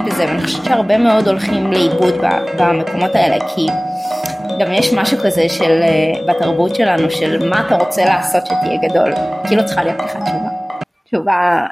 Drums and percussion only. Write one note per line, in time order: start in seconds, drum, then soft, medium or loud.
0.00 bombo rim medium
0.10 djembe slap medium
0.10 djembe slap loud
0.27 bombo rim soft
0.27 cowbell medium
0.27 djembe tone medium
0.38 bombo low medium
0.38 djembe tone loud
0.38 djembe bass medium
0.38 low conga medium
0.54 bombo rim medium
0.54 djembe slap medium
0.54 djembe tone medium
0.65 cowbell medium
0.65 high conga medium
0.65 djembe tone loud
0.82 djembe slap soft
0.94 bombo low medium
0.94 djembe slap medium
0.94 djembe tone medium
1.09 bombo rim medium
1.09 cowbell medium
1.09 high conga soft
1.09 djembe tone medium
1.20 djembe slap soft
1.20 djembe tone medium
1.20 low conga medium
1.36 bombo rim soft
1.36 djembe slap medium
1.36 high conga medium
1.48 bombo rim soft
1.48 bombo low medium
1.48 cowbell soft
1.48 djembe tone loud
1.48 djembe bass medium
1.64 bombo rim medium
1.64 high conga soft
1.64 djembe tone medium
1.75 djembe slap loud
1.75 djembe slap medium
1.92 bombo rim soft
1.92 djembe slap soft
1.92 low conga medium
2.02 bombo low medium
2.02 cowbell medium
2.02 djembe slap medium
2.02 high conga soft
2.19 bombo rim medium
2.19 djembe slap soft
2.19 high conga medium
2.19 djembe tone medium
2.31 bombo rim soft
2.31 djembe slap medium
2.47 cowbell medium
2.47 high conga soft
2.58 bombo low medium
2.58 djembe slap medium
2.58 djembe bass medium
2.58 low conga medium
2.74 bombo rim medium
2.74 djembe tone medium
2.86 bombo rim soft
2.86 cowbell medium
2.86 high conga medium
3.01 bombo rim soft
3.13 bombo low loud
3.13 djembe slap soft
3.13 low conga medium
3.29 cowbell soft
3.29 djembe slap medium
3.29 djembe tone medium
3.41 bombo rim loud
3.56 djembe slap soft
3.56 high conga medium
3.68 bombo low loud
3.68 cowbell soft
3.68 djembe slap soft
3.68 djembe bass medium
3.68 low conga medium
3.85 djembe slap soft
3.85 djembe tone medium
3.96 high conga soft
4.12 bombo rim medium
4.12 djembe slap medium
4.23 bombo low loud
4.23 cowbell soft
4.23 djembe slap soft
4.23 low conga medium
4.39 bombo rim soft
4.39 high conga medium
4.39 djembe tone medium
4.52 djembe slap soft
4.66 cowbell soft
4.66 high conga soft
4.79 bombo low medium
4.79 djembe slap medium
4.79 low conga medium
4.79 djembe bass medium
4.94 bombo rim medium
4.94 djembe tone medium
5.06 bombo rim soft
5.06 cowbell soft
5.06 high conga medium
5.22 bombo rim soft
5.33 bombo low loud
5.33 djembe slap soft
5.33 low conga medium
5.50 cowbell soft
5.50 djembe slap medium
5.50 djembe tone medium
5.61 bombo rim medium
5.77 djembe slap soft
5.77 high conga medium
5.88 bombo low medium
5.88 cowbell soft
5.88 djembe slap soft
5.88 djembe bass medium
5.88 low conga medium
6.03 djembe slap soft
6.03 djembe tone medium
6.18 high conga soft
6.31 bombo rim medium
6.31 djembe slap medium
6.43 bombo low medium
6.43 cowbell soft
6.43 djembe slap soft
6.43 low conga medium
6.59 bombo rim soft
6.59 djembe tone medium
6.59 high conga medium
6.70 djembe slap soft
6.86 cowbell soft
6.86 high conga soft
6.98 bombo low loud
6.98 djembe slap medium
6.98 djembe bass medium
6.98 low conga medium
7.13 bombo rim medium
7.13 djembe tone medium
7.25 bombo rim soft
7.25 cowbell soft
7.25 high conga medium
7.41 bombo rim soft
7.52 bombo low medium
7.52 djembe slap soft
7.52 low conga medium
7.68 cowbell soft
7.68 djembe slap medium
7.68 djembe tone soft
7.80 bombo rim loud
7.96 djembe slap soft
7.96 high conga medium
8.08 bombo low medium
8.08 cowbell soft
8.08 djembe slap soft
8.08 low conga medium
8.08 djembe bass medium
8.24 djembe slap soft
8.24 djembe tone medium
8.35 high conga soft
8.50 bombo rim medium
8.50 djembe slap medium
8.62 bombo low medium
8.62 cowbell soft
8.62 djembe slap soft
8.62 low conga medium
8.77 bombo rim soft
8.77 high conga medium
8.77 djembe tone medium
8.91 djembe slap soft
9.05 cowbell soft
9.05 high conga soft
9.16 bombo low medium
9.16 djembe slap medium
9.16 high conga soft
9.16 low conga medium
9.16 djembe bass medium
9.32 bombo rim medium
9.32 djembe tone soft
9.44 cowbell medium
9.44 high conga medium
9.60 bombo rim soft
9.60 djembe slap soft
9.60 high conga soft
9.71 bombo low medium
9.71 high conga soft
9.71 low conga medium
9.88 bombo rim soft
9.88 cowbell soft
9.88 djembe slap medium
9.88 djembe tone medium
9.99 bombo rim medium
10.14 high conga medium
10.27 bombo low medium
10.27 cowbell soft
10.27 high conga soft
10.27 low conga medium
10.27 djembe bass medium
10.42 djembe slap soft
10.42 high conga soft
10.42 djembe tone soft
10.54 high conga soft
10.70 bombo rim medium
10.70 djembe slap soft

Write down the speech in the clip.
בזה ואני חושבת שהרבה מאוד הולכים לאיבוד במקומות האלה כי גם יש משהו כזה של אה, בתרבות שלנו של מה אתה רוצה לעשות שתהיה גדול, כאילו צריכה להיות לך תשובה, תשובה